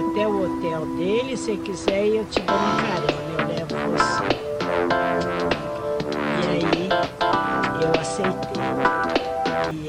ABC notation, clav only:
X:1
M:4/4
L:1/16
Q:"Swing 16ths" 1/4=99
K:Ddor
V:1 name="Clav"
z16 | [EFAc]8- [EFAc]2 [EFAc] z4 z | [EFAc]8- [EFAc]2 z3 [EFAc] z [EFAc] | [DEGB]8- [DEGB]2 [DEGB] z4 z |]